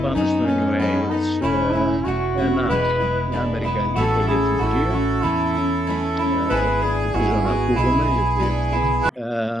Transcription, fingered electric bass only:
0.00 0.13 F#1 medium
0.16 1.39 F#2 loud
1.43 2.03 E1 medium
2.06 2.67 E1 medium
2.70 3.93 E1 loud
3.96 4.57 A1 medium
4.60 5.21 A1 medium
5.25 6.47 E2 loud
6.51 7.11 G#1 medium
7.14 7.74 G#1 medium
7.77 9.00 B1 loud
9.05 9.09 F#1 medium

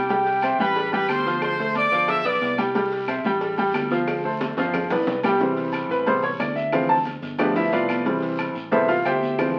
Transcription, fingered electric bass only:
0.00 0.53 C2 medium
0.59 1.05 A1 loud
1.08 1.86 D2 medium
1.92 2.23 G1 medium
2.25 2.40 B1 medium
2.42 3.19 C2 loud
3.24 3.71 A1 medium
3.74 4.51 D2 medium
4.57 4.88 G1 medium
4.90 5.06 B1 medium
5.07 5.84 C2 loud
5.89 6.36 A1 loud
6.40 7.17 D2 medium
7.22 7.69 G1 loud
7.72 8.50 C2 loud
8.55 9.02 A1 medium
9.06 9.59 D2 medium

